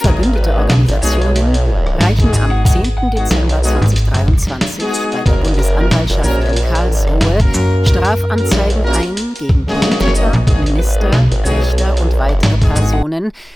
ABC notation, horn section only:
X:1
M:4/4
L:1/16
Q:"Swing 16ths" 1/4=92
K:G#m
V:1 name="Horn section"
[G,B,DFG] z2 [G,B,DFG] z2 [G,B,DFG] z6 [G,B,DFG]3 | [G,B,DFG] z2 [G,B,DFG] z2 [G,B,DFG] z6 [G,B,DFG]3 | [A,CFA] z2 [A,CFA] z2 [A,CFA] z6 [A,CFA]3 | [A,CFA] z2 [A,CFA] z2 [A,CFA] z4 [G,A,CFG]2 [A,CFc] [A,CDFd] z |
[G,B,DFG] z2 [G,B,DFG] z2 [G,B,DFG] z6 [G,B,DFG]3 |]